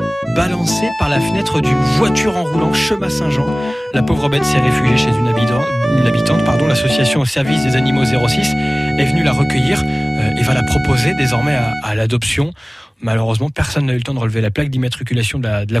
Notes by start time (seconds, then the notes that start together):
0.00 C#5
0.22 A1 E5
0.47 G5
0.67 A3 C#4 E4 A5
1.14 A1 A3 C#4 E4
1.39 A4
1.60 D2 F#4
2.06 A3 D4 F#4 A4
2.44 B4
2.53 D2 A3 D4 F#4 A4
3.00 D2 B4
3.47 A3 D4 F#4
3.93 D2 A3 D4 F#4
4.17 A4
4.35 G4
4.40 D2 F#4
4.85 A3 D4 A4
4.89 F#4
5.34 A3 D4 F#4 D5
5.58 C#5
5.83 A1 D5
6.34 A3 D4 F#4
6.89 A3 D4 F#4
7.44 D2 A3 D4 F#5
7.49 F#4